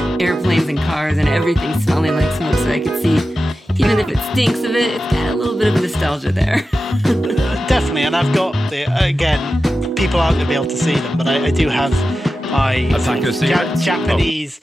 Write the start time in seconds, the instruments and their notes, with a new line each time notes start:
Already playing: overdriven electric guitar B3 F#4 G#4 D#5, tine electric piano B3 D#4 F#4 G#4 A#4 C#5
0.26 horn section B3 D#4 G#4, muted overdriven electric guitar stroke, muted fingered electric bass stroke, open hi-hat, tambourine
0.44 fingered electric bass G#2, overdriven electric guitar B3 F#4 G#4 D#5
0.58 muted overdriven electric guitar stroke, snare, clap, closed hi-hat, tambourine
0.77 fingered electric bass D#2, overdriven electric guitar B3 F#4 G#4 D#5
0.90 muted overdriven electric guitar stroke, open hi-hat, tambourine
1.10 fingered electric bass F#2, muted overdriven electric guitar stroke
1.23 fingered electric bass G#2, horn section F#4 G#4 B4, kick, closed hi-hat
1.43 muted overdriven electric guitar stroke
1.56 overdriven electric guitar B3 F#4 G#4 F5, muted fingered electric bass stroke, kick, open hi-hat
1.74 fingered electric bass G#2, muted overdriven electric guitar stroke
1.87 fingered electric bass F#2, tine electric piano B3 D#4 F#4 A#4, muted overdriven electric guitar stroke, snare, clap, closed hi-hat, tambourine
2.07 horn section G#4 B4 D#5, muted overdriven electric guitar stroke
2.20 fingered electric bass F#1, overdriven electric guitar B3 F#4 G#4, kick, open hi-hat, tambourine
2.24 overdriven electric guitar D#5
2.41 overdriven electric guitar B3 F#4 G#4 F5
2.52 fingered electric bass G#1, tine electric piano A#3 D#4 F#4 A#4, overdriven electric guitar B3 F#4 G#4 D#5, horn section F#4 G#4 B4, kick, closed hi-hat, tambourine
2.59 tine electric piano B3
2.85 horn section B3 D#4 G#4, muted fingered electric bass stroke, muted overdriven electric guitar stroke, open hi-hat, tambourine
3.04 fingered electric bass G#2, overdriven electric guitar B3 F#4 G#4 D#5
3.17 muted overdriven electric guitar stroke, snare, clap, closed hi-hat, tambourine
3.36 fingered electric bass D#2, overdriven electric guitar B3 F#4 G#4 D#5
3.49 muted overdriven electric guitar stroke, open hi-hat, tambourine
3.69 fingered electric bass F#2, muted overdriven electric guitar stroke
3.81 fingered electric bass G#2, horn section B3 D#4 G#4, kick, closed hi-hat, tambourine
4.02 muted overdriven electric guitar stroke
4.14 overdriven electric guitar B3 F#4 G#4 F5, muted fingered electric bass stroke, kick, open hi-hat, tambourine
4.34 fingered electric bass G#2, muted overdriven electric guitar stroke
4.46 tine electric piano B3 D#4 F#4 A#4, muted overdriven electric guitar stroke, snare, clap, closed hi-hat, tambourine
4.66 muted overdriven electric guitar stroke
4.78 overdriven electric guitar B3 F#4, open hi-hat, tambourine
4.82 overdriven electric guitar G#4 D#5
4.99 overdriven electric guitar B3 F#4 G#4 F5
5.12 fingered electric bass G#1, tine electric piano B3 D#4 F#4 A#4, overdriven electric guitar B3 F#4 G#4 D#5, kick, closed hi-hat, tambourine
5.44 muted fingered electric bass stroke, muted overdriven electric guitar stroke, open hi-hat, tambourine
5.63 fingered electric bass G#2, overdriven electric guitar B3 F#4 G#4 D#5
5.76 muted overdriven electric guitar stroke, snare, clap, closed hi-hat, tambourine
5.94 fingered electric bass D#2, overdriven electric guitar B3 F#4 G#4 D#5
6.08 muted overdriven electric guitar stroke, open hi-hat, tambourine
6.26 fingered electric bass F#2, muted overdriven electric guitar stroke
6.40 fingered electric bass G#2, kick, closed hi-hat
6.59 muted overdriven electric guitar stroke
6.73 overdriven electric guitar B3 F#4 G#4 F5, muted fingered electric bass stroke, kick, open hi-hat
6.92 fingered electric bass G#2, muted overdriven electric guitar stroke
7.05 fingered electric bass F#2, tine electric piano B3 D#4 F#4 A#4, muted overdriven electric guitar stroke, snare, clap, closed hi-hat, tambourine
7.24 muted overdriven electric guitar stroke
7.37 fingered electric bass B1, overdriven electric guitar B3 F#4 G#4 D#5, kick, open hi-hat, tambourine
7.55 overdriven electric guitar B3 F#4 G#4 F5
7.70 fingered electric bass C#2, overdriven electric guitar B3 F4 G#4 D#5, tine electric piano B3 D#4 F4 G#4, kick, closed hi-hat, tambourine
8.02 muted overdriven electric guitar stroke, muted fingered electric bass stroke, open hi-hat, tambourine
8.21 fingered electric bass C#3, overdriven electric guitar B3 F4 G#4 D#5
8.35 muted overdriven electric guitar stroke, snare, clap, closed hi-hat, tambourine
8.53 fingered electric bass G#2, overdriven electric guitar B3 F4 G#4 D#5
8.68 muted overdriven electric guitar stroke, open hi-hat, tambourine
8.87 fingered electric bass B2, muted overdriven electric guitar stroke
9.00 fingered electric bass C#3, kick, closed hi-hat, tambourine
9.19 fingered electric bass C#2, muted overdriven electric guitar stroke
9.33 overdriven electric guitar B3 F4 G#4 F5, kick, open hi-hat
9.51 fingered electric bass D#2, muted overdriven electric guitar stroke
9.64 fingered electric bass G#1, tine electric piano B3 D#4 F4 B4, muted overdriven electric guitar stroke, snare, clap, closed hi-hat, tambourine
9.85 muted overdriven electric guitar stroke
9.97 fingered electric bass B1, overdriven electric guitar B3 F4 G#4 D#5, open hi-hat, tambourine
10.16 fingered electric bass C#2, overdriven electric guitar B3 F4 G#4 F5
10.29 string machine F#3 G#3 B3 D#4, tine electric piano B3 D#4 F#4 G#4, overdriven electric guitar B3 F#4 G#4 D#5, kick, closed hi-hat
10.47 tine electric piano B3 D#4 F#4 B4
10.62 muted overdriven electric guitar stroke, muted fingered electric bass stroke, open hi-hat
10.80 fingered electric bass E3, overdriven electric guitar B3 F#4 G#4 D#5
10.94 overdriven electric guitar B3 F#4 G#4 D#5, muted fingered electric bass stroke, snare, clap, closed hi-hat
11.13 fingered electric bass E3, muted overdriven electric guitar stroke
11.26 overdriven electric guitar B3 F#4 G#4 D#5, tine electric piano B3 D#4 F#4 G#4, open hi-hat
11.44 fingered electric bass E2, muted overdriven electric guitar stroke
11.60 muted overdriven electric guitar stroke, kick, closed hi-hat
11.79 muted overdriven electric guitar stroke, muted fingered electric bass stroke
11.92 fingered electric bass F#2, overdriven electric guitar B3 F#4 G#4 D#5, kick, open hi-hat
12.11 muted overdriven electric guitar stroke
12.25 muted overdriven electric guitar stroke, snare, clap, closed hi-hat
12.43 overdriven electric guitar B3 F#4 G#4 D#5
12.57 fingered electric bass G#2, muted overdriven electric guitar stroke, kick, open hi-hat
12.76 fingered electric bass D#2, muted overdriven electric guitar stroke
12.89 fingered electric bass E2, tine electric piano B3 D#4 F#4 G#4, overdriven electric guitar B3 F#4 G#4 D#5, kick, closed hi-hat
13.07 tine electric piano B3 D#4 F#4 G#4
13.23 muted overdriven electric guitar stroke, muted fingered electric bass stroke, open hi-hat
13.41 fingered electric bass E3, overdriven electric guitar B3 F#4 G#4 D#5
13.55 overdriven electric guitar B3 F#4 G#4 D#5, muted fingered electric bass stroke, snare, clap, closed hi-hat
13.74 fingered electric bass E3, muted overdriven electric guitar stroke
13.86 tine electric piano B3 D#4 F#4 G4, overdriven electric guitar B3, open hi-hat
13.90 overdriven electric guitar F#4 G#4 D#5
13.94 tine electric piano G#4
14.06 fingered electric bass E2, muted overdriven electric guitar stroke
14.20 muted overdriven electric guitar stroke, kick, closed hi-hat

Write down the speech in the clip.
airplanes and cars and everything smelling like smoke. So I could see, even if it stinks of it, it's got a little bit of a nostalgia there. uh, definitely. And I've got the, again, people aren't going to be able to see them, but I, I do have my a packet of, ja- Japanese.